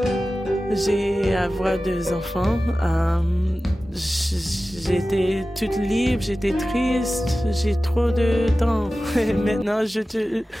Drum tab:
BD |o--o--o--o--|o--o--o--o--|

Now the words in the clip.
j'ai avoir des enfants. Euh, j'étais toute libre, j'étais triste, j'ai trop de temps. maintenant, je, te,